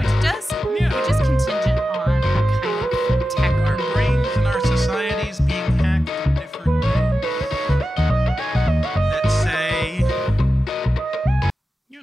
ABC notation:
X:1
M:4/4
L:1/16
Q:"Swing 16ths" 1/4=104
K:Abmix
V:1 name="Analog synth lead"
z4 A2 c e c2 e4 c2 | c2 A _c2 =c2 c3 _c2 c =c2 _c- | _c2 =A2 z8 z2 =B ^c | ^d ^c =B c c B ^f f d f a f d f d2- |
^d g e _c2 =c2 z4 z e2 a a |]
V:2 name="Overdriven electric guitar"
[GBc] z2 [GBe] z2 [GBe] z3 [GBe] z4 [GBc] | z2 [GBc] z [GBc] z2 [GBe] z2 [GBc] [GBe] z [GBc] z2 | [^D=A^c] z2 [DA^d] z2 [DAd] z3 [DAd] z4 [DAc] | z2 [^D=A^c] z [DAc] z2 [DA^d] z2 [DAc] [DAd] z [DAc] z2 |
[GBc] z2 [GBe] z2 [GBe] z3 [GBe] z4 [GBc] |]
V:3 name="Fingered electric bass" clef=bass
A,,,2 z3 _C,, z A,,, =C,,2 z _C,, z2 =C,, G,,, | A,,,2 z3 _C,, z =C,, A,,,2 z A,,, C,, z A,,, z | =B,,,2 z3 ^C,, z B,,, ^D,,2 z C,, z2 D,, =A,,, | =B,,,2 z3 ^C,, z ^D,, B,,,2 z B,,, D,, z ^F,,, z |
A,,,2 z3 _C,, z A,,, =C,,2 z _C,, z2 =C,, G,,, |]